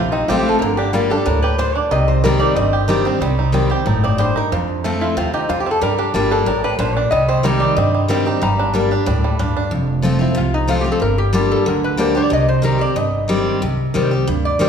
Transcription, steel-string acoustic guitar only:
0.00 0.58 C3 medium
0.28 0.59 F3 medium
0.28 0.60 A3 medium
0.28 0.60 C4 loud
0.28 0.61 F4 loud
0.62 1.23 G2 medium
0.93 1.10 G3 medium
0.93 1.10 A#3 medium
0.93 1.10 D4 medium
0.93 1.09 G4 loud
1.10 1.26 D4 soft
1.10 1.25 G4 medium
1.26 1.57 A2 medium
1.59 1.90 A#2 medium
1.91 2.53 C3 medium
2.24 2.55 D#3 medium
2.24 2.55 G3 medium
2.24 2.55 C4 loud
2.24 2.56 G4 loud
2.56 3.18 G2 medium
2.88 3.04 D#3 medium
2.88 3.05 G3 medium
2.88 3.05 C4 loud
2.88 3.04 G4 medium
3.05 3.21 C4 medium
3.05 3.20 G4 medium
3.22 3.83 C3 medium
3.52 3.69 D#3 medium
3.52 3.69 G3 medium
3.52 3.70 C4 medium
3.52 3.68 G4 medium
3.70 3.86 C4 soft
3.70 3.85 G4 medium
3.86 4.17 A2 medium
4.18 4.49 G2 loud
4.52 5.14 F2 medium
4.84 5.15 F3 medium
4.84 5.15 A3 medium
4.84 5.16 C4 medium
4.84 5.16 F4 medium
5.17 5.78 C3 medium
5.50 5.80 F2 medium
5.81 6.43 G2 medium
6.14 6.45 G3 medium
6.14 6.45 A#3 medium
6.14 6.46 D4 medium
6.14 6.46 G4 loud
6.46 6.77 A2 medium
6.79 7.10 A#2 medium
7.12 7.74 C3 medium
7.43 7.75 D#3 medium
7.43 7.75 G3 medium
7.43 7.75 C4 medium
7.43 7.76 G4 loud
7.77 8.38 G2 medium
8.08 8.25 D#3 loud
8.08 8.25 G3 medium
8.08 8.26 C4 loud
8.08 8.25 G4 loud
8.26 8.42 C4 medium
8.26 8.41 G4 medium
8.42 9.03 G2 medium
8.73 8.90 G3 medium
8.73 8.90 A#3 medium
8.73 8.91 D4 medium
8.73 8.90 G4 medium
8.91 9.07 D4 soft
8.91 9.06 G4 medium
9.06 9.37 A2 medium
9.39 9.70 G2 medium
9.71 10.33 F2 medium
10.02 10.19 F3 medium
10.02 10.20 A3 medium
10.02 10.20 C4 medium
10.02 10.18 F4 loud
10.19 10.36 C4 soft
10.19 10.35 F4 medium
10.35 10.98 C3 medium
10.68 10.84 F3 medium
10.68 10.85 A3 medium
10.68 10.85 C4 loud
10.68 10.83 F4 loud
10.84 11.01 C4 medium
10.84 11.00 F4 medium
11.00 11.63 G2 medium
11.33 11.64 G3 medium
11.33 11.65 A#3 medium
11.33 11.65 D4 loud
11.33 11.65 G4 loud
11.66 12.28 D3 medium
11.97 12.14 G3 medium
11.97 12.15 A#3 loud
11.97 12.15 D4 loud
11.97 12.14 G4 loud
12.15 12.31 D4 medium
12.15 12.30 G4 medium
12.30 12.93 C3 medium
12.62 12.79 D#3 medium
12.62 12.80 G3 medium
12.62 12.80 C4 medium
12.62 12.78 G4 loud
12.79 12.96 C4 soft
12.79 12.95 G4 medium
12.96 13.58 G2 medium
13.28 13.60 D#3 medium
13.28 13.60 G3 loud
13.28 13.60 C4 loud
13.28 13.60 G4 medium
13.62 14.24 C3 medium
13.94 14.10 D#3 medium
13.94 14.11 G3 medium
13.94 14.11 C4 medium
13.94 14.10 G4 loud
14.11 14.27 C4 soft
14.11 14.26 G4 medium
14.27 14.69 G2 medium
14.59 14.69 D#3 medium
14.59 14.69 G3 medium
14.59 14.69 C4 loud
14.59 14.69 G4 loud

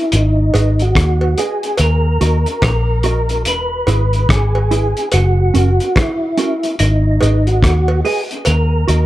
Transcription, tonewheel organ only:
0.00 0.16 E4 medium
0.14 0.83 D#4 medium
0.82 1.40 F#4 medium
1.39 1.77 G#4 medium
1.81 2.63 A#4 medium
2.64 3.43 A#4 medium
3.48 4.32 B4 loud
4.30 5.09 G#4 medium
5.13 5.99 F#4 medium
5.96 6.75 E4 medium
6.80 7.49 D#4 medium
7.47 8.00 F#4 medium
8.05 8.24 G#4 medium
8.47 9.06 A#4 medium

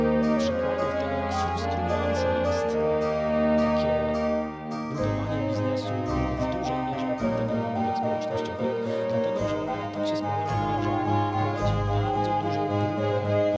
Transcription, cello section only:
0.00 0.51 D#2 soft
0.50 2.69 F2 medium
2.73 4.74 D#2 medium
4.99 5.07 G#2 soft
5.27 5.35 G#2 soft
5.54 5.62 G#2 soft
5.82 5.90 G#2 soft
6.10 6.18 C3 soft
6.37 6.45 C3 soft
6.65 6.73 C3 soft
6.92 7.00 C3 soft
7.20 7.28 A#2 soft
7.48 7.56 A#2 soft
7.75 7.83 A#2 soft
8.03 8.11 A#2 soft
8.30 8.38 A#2 soft
8.58 8.66 A#2 soft
8.86 8.94 A#2 soft
9.13 9.21 A#2 soft
9.40 9.48 G#2 soft
9.68 9.76 G#2 soft
9.95 10.03 G#2 soft
10.23 10.31 G#2 soft
10.51 10.59 G#2 soft
10.78 10.86 G#2 soft
11.06 11.14 G#2 soft
11.34 11.42 G#2 soft
11.61 11.69 G#2 soft
11.88 11.96 G#2 soft
12.16 12.24 G#2 soft
12.43 12.51 G#2 soft
12.70 12.78 G#2 soft
12.98 13.06 G#2 soft
13.25 13.33 G#2 soft
13.52 13.56 G#2 soft

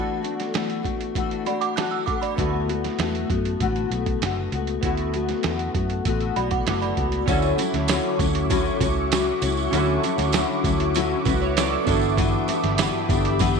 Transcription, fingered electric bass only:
2.38 2.87 D2 medium
2.99 3.23 E2 medium
3.30 3.54 F#2 medium
3.60 3.85 A1 medium
3.91 4.15 B1 medium
4.22 4.46 F#1 medium
4.52 4.77 C#2 medium
4.83 5.32 D2 medium
5.44 5.69 E2 medium
5.75 5.99 F#2 medium
6.05 6.30 A1 medium
6.36 6.61 B1 medium
6.67 6.91 F#1 medium
6.97 7.22 C#2 medium
7.28 7.52 D2 medium
7.74 7.98 D2 medium
8.19 8.68 D2 loud
8.81 9.30 C#2 medium
9.42 9.67 C#2 medium
9.72 9.97 D2 loud
10.18 10.43 D2 loud
10.64 11.13 D2 loud
11.26 11.75 C#2 loud
11.87 12.36 G1 loud
12.64 12.88 G1 medium
13.09 13.58 G1 loud

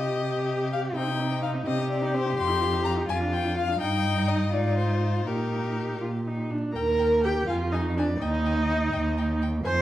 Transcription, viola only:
0.00 0.21 G4 soft
0.25 0.94 G4 soft
0.95 1.09 C4 soft
1.07 1.21 D#4 soft
1.19 1.33 C4 soft
1.31 1.42 D#4 soft
1.43 1.56 C4 soft
1.54 1.68 D#4 soft
1.67 1.80 C4 soft
1.78 1.90 D#4 soft
1.90 2.04 C4 soft
2.02 2.16 D#4 soft
2.14 2.27 C4 soft
2.26 2.36 D#4 soft
2.37 2.51 F4 medium
2.49 2.63 D#4 soft
2.62 2.75 F4 soft
2.73 2.84 D#4 soft
2.85 2.98 F4 soft
2.96 3.08 D#4 soft
3.09 3.22 F4 soft
3.21 3.34 D4 soft
3.33 3.46 F4 medium
3.45 3.56 D4 soft
3.57 3.70 F4 soft
3.68 3.80 D4 soft
3.81 4.49 D#4 medium
4.53 5.25 D#4 medium
5.27 6.00 D#4 soft
6.01 6.09 F4 soft
6.26 6.52 D#4 soft
6.51 6.74 D4 soft
6.75 7.26 A#4 medium
7.25 7.48 G4 medium
7.48 7.74 F4 medium
7.73 7.96 D#4 medium
7.97 8.05 D4 medium
8.20 9.38 D#4 medium
9.65 9.81 C5 medium

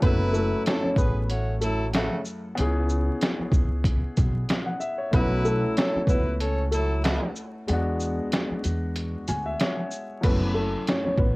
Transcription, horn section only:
0.03 0.63 F#3 loud
0.03 0.63 E4 loud
0.03 0.63 B4 loud
0.66 0.92 F#3 medium
0.66 0.92 E4 medium
0.66 0.92 A4 medium
0.97 1.23 B3 medium
0.97 1.23 G#4 medium
0.97 1.23 B4 medium
1.30 1.56 A3 medium
1.30 1.56 F#4 medium
1.30 1.56 C#5 medium
1.61 1.87 F#3 medium
1.61 1.87 E4 medium
1.61 1.87 A4 loud
1.94 2.19 C#3 loud
1.94 2.19 A3 loud
1.94 2.19 F#4 loud
5.14 5.73 F#3 loud
5.14 5.73 E4 loud
5.14 5.73 B4 loud
5.76 6.02 F#3 medium
5.76 6.02 E4 medium
5.76 6.02 A4 loud
6.08 6.34 F#3 medium
6.08 6.34 E4 medium
6.08 6.34 B4 medium
6.40 6.66 C#4 medium
6.40 6.66 A4 medium
6.40 6.66 C#5 medium
6.73 6.98 F#3 medium
6.73 6.98 E4 loud
6.73 6.98 A4 loud
7.04 7.30 B2 loud
7.04 7.30 A3 loud
7.04 7.30 F#4 loud

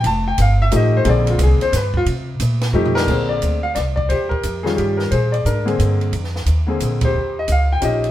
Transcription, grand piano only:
0.06 0.26 A5 loud
0.28 0.38 G5 medium
0.42 0.60 F5 medium
0.62 0.72 E5 loud
0.71 1.05 F3 medium
0.71 1.05 A3 medium
0.71 1.05 D#4 medium
0.71 1.06 G4 medium
0.76 0.95 D#5 medium
0.97 1.07 C5 medium
1.04 1.72 D3 medium
1.04 1.72 A#3 medium
1.04 1.73 C4 medium
1.04 1.42 G#4 medium
1.09 1.28 D5 medium
1.30 1.40 F4 medium
1.43 1.62 G#4 medium
1.62 1.73 C5 loud
1.76 1.95 B4 medium
1.97 2.04 F4 medium
2.74 3.08 F3 medium
2.74 3.08 A3 medium
2.74 3.08 D#4 medium
2.74 3.08 G4 medium
2.95 3.40 D4 medium
2.95 3.27 A#4 loud
3.08 3.59 D3 medium
3.08 3.59 A#3 soft
3.08 3.59 C4 soft
3.08 3.59 G#4 medium
3.29 3.61 D5 medium
3.63 3.75 F5 medium
3.75 3.80 D5 medium
3.96 4.09 D5 medium
4.09 4.62 G4 medium
4.09 4.29 C5 medium
4.29 4.65 A#4 medium
4.63 5.08 D#3 medium
4.63 5.08 G3 medium
4.63 5.09 C#4 medium
4.63 5.09 F4 medium
4.63 4.75 G#4 medium
4.76 4.99 G4 medium
4.97 5.09 A#4 medium
5.11 5.64 G#4 medium
5.11 5.33 C5 medium
5.32 5.44 D5 medium
5.46 6.43 D4 soft
5.46 6.43 A#4 medium
5.65 6.10 D3 medium
5.65 6.10 A#3 medium
5.65 6.10 C4 medium
5.65 6.11 G#4 medium
6.67 7.11 D3 medium
6.67 7.12 A#3 soft
6.67 7.12 C4 soft
6.67 7.12 G#4 medium
7.04 7.46 G4 medium
7.04 7.35 C5 medium
7.39 7.49 D#5 medium
7.52 7.70 F5 medium
7.72 7.84 G5 medium
7.81 8.11 F3 medium
7.81 8.11 C#4 soft
7.81 8.11 D#4 soft
7.81 8.11 G4 medium
7.81 8.11 D#5 medium

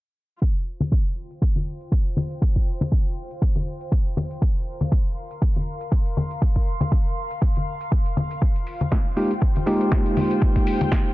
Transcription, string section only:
0.42 6.03 F4 medium
0.57 5.06 C5 medium
0.95 5.23 G5 medium
4.42 9.19 A#4 medium
4.64 9.39 F5 medium
5.12 9.59 C6 medium
8.42 11.14 F4 medium
8.57 11.14 C5 medium
9.36 11.14 G5 medium

